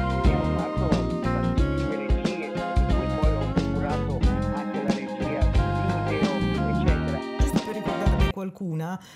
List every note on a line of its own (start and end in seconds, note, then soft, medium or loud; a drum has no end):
0.00 0.18 C2 medium
0.00 1.20 G3 medium
0.00 0.91 A#3 medium
0.00 0.91 C4 medium
0.00 0.29 F4 medium
0.00 0.92 F4 medium
0.00 1.20 F4 medium
0.00 0.92 G4 medium
0.00 1.20 A#4 loud
0.00 1.20 C5 medium
0.00 1.20 C6 loud
0.10 muted clean electric guitar stroke soft
0.10 closed hi-hat medium
0.24 0.40 D2 loud
0.24 0.56 G3 medium
0.24 0.56 C4 medium
0.24 1.25 D#4 medium
0.24 0.57 F4 medium
0.24 0.57 A#4 medium
0.24 kick medium
0.24 closed hi-hat medium
0.24 low conga medium
0.44 0.55 D#2 medium
0.44 closed hi-hat soft
0.59 closed hi-hat medium
0.59 muted conga medium
0.76 0.88 C2 medium
0.76 muted clean electric guitar stroke soft
0.76 closed hi-hat soft
0.91 1.07 A#1 loud
0.91 1.48 A#3 medium
0.91 1.48 C4 medium
0.91 1.48 F4 medium
0.91 1.48 G4 medium
0.91 muted clean electric guitar stroke soft
0.91 snare loud
0.91 high conga medium
1.10 muted clean electric guitar stroke soft
1.10 closed hi-hat medium
1.10 high conga medium
1.23 1.51 A#1 medium
1.23 1.36 G3 medium
1.23 1.36 C4 medium
1.23 1.56 C4 medium
1.23 1.37 F4 medium
1.23 1.37 A#4 medium
1.23 closed hi-hat medium
1.43 1.53 G3 medium
1.43 1.53 C4 medium
1.43 1.52 F4 medium
1.43 1.52 A#4 medium
1.43 closed hi-hat soft
1.43 high conga medium
1.55 1.84 C#2 loud
1.55 1.72 F3 medium
1.55 2.68 G#3 medium
1.55 1.73 C4 medium
1.55 1.73 D#4 medium
1.55 2.69 D#4 medium
1.55 2.69 F4 medium
1.55 1.73 G#4 medium
1.55 3.53 G#4 medium
1.55 3.52 C5 medium
1.55 2.69 C5 medium
1.55 3.52 F5 medium
1.55 kick loud
1.55 closed hi-hat medium
1.60 2.21 C#4 loud
1.78 snare soft
1.78 closed hi-hat medium
1.89 muted clean electric guitar stroke soft
1.89 closed hi-hat medium
1.89 muted conga soft
2.09 2.19 F3 soft
2.09 2.19 C4 soft
2.09 2.19 D#4 soft
2.09 2.18 G#4 soft
2.09 kick medium
2.09 closed hi-hat soft
2.23 muted clean electric guitar stroke soft
2.23 snare medium
2.23 high conga medium
2.42 muted clean electric guitar stroke soft
2.42 closed hi-hat soft
2.55 2.72 F3 medium
2.55 2.73 C4 medium
2.55 2.73 D#4 medium
2.55 2.73 G#4 medium
2.55 muted fingered electric bass stroke soft
2.55 closed hi-hat medium
2.55 muted conga soft
2.59 2.94 F4 medium
2.76 3.14 C2 medium
2.76 kick medium
2.76 closed hi-hat medium
2.89 3.05 F3 medium
2.89 3.06 C4 medium
2.89 3.06 D#4 medium
2.89 3.44 D#4 loud
2.89 3.06 G#4 medium
2.89 kick medium
2.89 closed hi-hat medium
2.89 low conga medium
3.09 closed hi-hat soft
3.22 3.50 G#1 medium
3.22 muted clean electric guitar stroke soft
3.22 kick medium
3.22 closed hi-hat medium
3.22 muted conga medium
3.41 3.52 F3 soft
3.41 3.51 C4 soft
3.41 3.51 D#4 medium
3.41 3.51 G#4 medium
3.41 closed hi-hat soft
3.46 3.88 C#4 medium
3.55 3.83 F#1 loud
3.55 3.71 E3 medium
3.55 3.72 A3 medium
3.55 4.13 A3 medium
3.55 4.21 C#4 medium
3.55 3.72 C#4 medium
3.55 4.13 C#4 medium
3.55 4.13 E4 medium
3.55 3.72 G#4 medium
3.55 4.14 G#4 medium
3.55 4.21 A4 medium
3.55 4.22 F#5 medium
3.55 snare loud
3.55 high conga medium
3.75 closed hi-hat soft
3.75 high conga medium
3.89 4.16 F#1 medium
3.89 4.01 E3 soft
3.89 4.02 A3 medium
3.89 4.06 B3 medium
3.89 4.02 C#4 medium
3.89 4.02 G#4 soft
3.89 snare soft
3.89 closed hi-hat medium
4.07 muted clean electric guitar stroke soft
4.07 closed hi-hat soft
4.07 high conga soft
4.21 4.49 F1 loud
4.21 4.38 D#3 medium
4.21 5.35 G3 medium
4.21 4.38 G#3 medium
4.21 5.34 G#3 medium
4.21 4.38 C4 medium
4.21 5.34 C4 medium
4.21 6.84 D#4 medium
4.21 5.34 D#4 medium
4.21 4.39 G4 medium
4.21 6.84 C5 medium
4.21 6.84 G#5 medium
4.21 kick loud
4.21 closed hi-hat medium
4.25 4.86 C4 medium
4.42 closed hi-hat medium
4.54 muted clean electric guitar stroke soft
4.54 closed hi-hat medium
4.54 muted conga soft
4.74 4.84 D#3 soft
4.74 4.84 G#3 soft
4.74 4.84 C4 medium
4.74 4.83 G4 medium
4.74 closed hi-hat soft
4.87 muted clean electric guitar stroke soft
4.87 snare loud
4.87 high conga medium
5.07 muted clean electric guitar stroke soft
5.07 closed hi-hat medium
5.20 5.37 D#3 medium
5.20 5.37 G#3 medium
5.20 5.38 C4 medium
5.20 5.54 D#4 medium
5.20 5.38 G4 medium
5.20 muted fingered electric bass stroke soft
5.20 closed hi-hat medium
5.20 muted conga soft
5.20 low conga medium
5.41 5.89 G1 medium
5.41 kick medium
5.41 closed hi-hat medium
5.53 5.70 D#3 medium
5.53 5.70 G#3 medium
5.53 5.71 C4 medium
5.53 5.71 G4 loud
5.53 kick medium
5.53 closed hi-hat medium
5.53 low conga medium
5.58 6.13 F4 loud
5.75 closed hi-hat soft
5.87 6.15 G#1 medium
5.87 muted clean electric guitar stroke soft
5.87 closed hi-hat medium
5.87 muted conga medium
6.07 6.17 D#3 soft
6.07 6.17 G#3 soft
6.07 6.17 C4 soft
6.07 6.16 G4 medium
6.07 closed hi-hat soft
6.11 6.60 G4 loud
6.21 6.37 D#3 medium
6.21 6.78 G3 medium
6.21 6.78 G#3 medium
6.21 6.37 G#3 medium
6.21 6.78 C4 medium
6.21 6.38 C4 medium
6.21 6.78 D#4 medium
6.21 6.38 G4 medium
6.21 snare loud
6.21 high conga medium
6.40 6.52 A#1 medium
6.40 muted clean electric guitar stroke soft
6.40 closed hi-hat medium
6.40 high conga medium
6.54 6.88 D2 medium
6.54 6.67 D#3 medium
6.54 6.67 G#3 medium
6.54 6.67 C4 soft
6.54 6.68 G4 medium
6.54 closed hi-hat medium
6.58 6.85 F4 loud
6.73 muted clean electric guitar stroke soft
6.73 closed hi-hat medium
6.73 high conga medium
6.83 7.03 D#3 medium
6.83 7.03 A#3 medium
6.83 7.98 A#3 medium
6.83 7.03 C#4 medium
6.83 6.93 F#4 medium
6.83 8.31 G4 medium
6.83 8.31 A#5 medium
6.87 7.14 D#2 loud
6.87 7.04 D#3 medium
6.87 7.04 C#4 medium
6.87 7.99 C#4 medium
6.87 7.99 F4 medium
6.87 7.04 G4 medium
6.87 7.99 G4 medium
6.87 8.31 D#5 medium
6.87 kick loud
6.87 closed hi-hat medium
6.92 7.56 G4 medium
7.08 closed hi-hat medium
7.20 muted clean electric guitar stroke soft
7.20 closed hi-hat medium
7.39 7.49 D#3 soft
7.39 7.49 A#3 medium
7.39 7.49 C#4 medium
7.39 7.48 G4 medium
7.39 kick medium
7.39 closed hi-hat soft
7.53 muted clean electric guitar stroke soft
7.53 snare loud
7.53 high conga medium
7.72 muted clean electric guitar stroke soft
7.72 closed hi-hat medium
7.86 8.02 D#3 medium
7.86 8.31 D#3 medium
7.86 8.02 A#3 medium
7.86 8.31 C#4 medium
7.86 8.03 C#4 medium
7.86 8.18 F4 medium
7.86 8.31 G4 medium
7.86 8.03 G4 medium
7.86 muted fingered electric bass stroke soft
7.86 open hi-hat medium
7.86 muted conga soft
8.06 8.31 C#2 medium
8.06 muted clean electric guitar stroke soft
8.06 kick loud
8.06 closed hi-hat medium
8.19 8.31 D#3 medium
8.19 8.31 A#3 medium
8.19 8.31 C#4 medium
8.19 8.31 G4 medium
8.19 8.31 G4 loud
8.19 kick medium
8.19 closed hi-hat medium
8.19 low conga medium